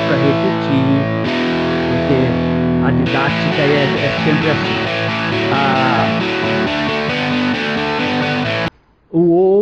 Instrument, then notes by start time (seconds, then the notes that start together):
overdriven electric guitar
Already playing: A2 E3 A3
1.25 E2 B2 E3
3.06 A2 E3
3.28 A2 E3
3.51 A2 F#3
3.74 A2 F#3
3.96 A2 E3
4.18 A2 E3
4.41 A2 F#3
4.64 A2 F#3
4.86 A2 E3
5.09 A2 E3
5.32 A2 F#3
5.54 A2 F#3
5.75 A2 E3
5.98 A2 E3
6.20 A2 F#3
6.43 A2 F#3
6.66 D3 A3
6.88 D3 A3
7.09 D3 B3
7.32 D3 B3
7.54 D3 A3
7.77 D3 A3
7.99 D3 B3
8.22 D3 B3
8.45 A2 E3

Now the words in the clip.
para repetir, porque a didática é, é sempre assim. Ah, o